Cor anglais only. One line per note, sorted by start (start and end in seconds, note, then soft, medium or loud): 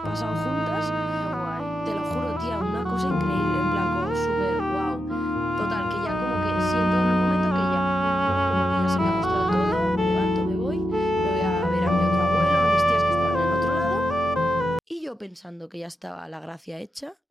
0.04 1.35 D#4 medium
1.34 1.61 B3 medium
1.60 2.38 D4 medium
2.37 2.63 E4 medium
2.62 2.84 G#4 medium
2.85 3.11 F#4 medium
3.10 4.10 F4 medium
4.09 4.61 A#4 medium
4.59 4.92 G4 medium
5.10 6.08 F4 medium
6.07 7.53 D#4 loud
7.52 8.97 C#4 medium
8.98 9.25 E4 loud
9.23 9.51 F#4 loud
9.49 9.74 G#4 medium
9.72 9.96 B4 loud
9.97 10.43 A4 loud
10.93 11.64 A4 loud
11.63 11.89 B4 loud
11.87 13.37 D5 loud
13.35 14.12 C5 medium
14.11 14.35 D5 loud
14.36 14.62 C5 loud
14.60 14.79 B4 loud